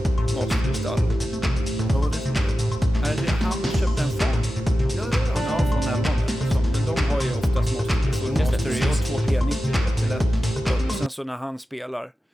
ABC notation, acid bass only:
X:1
M:4/4
L:1/16
Q:"Swing 16ths" 1/4=130
K:Am
V:1 name="Acid bass" clef=bass
A,, A,, A,, A,, A, C, G,, A,, A,, A,, A,, A, C, G,, A,, A,, | z A,, A, C, G,, A,, A,, A,, A,, A, A,, C, E, A, G, B,, | A,, A, C, G,, A,, A,, A,, A,, A, C, G,, A,, A,, A,, A,, A, | C, G,, A,, A,, z A,, A, C, G,, A,, A,, A,, A,, A, C, G,, |
A,, A,, A,, A,, A, C, G,, A,, A,, A,, A,, A, C, G,, A,, A,, | z A,, A, C, G,, A,, A,, A,, A,, A, A,, C, A,, C G, C, |]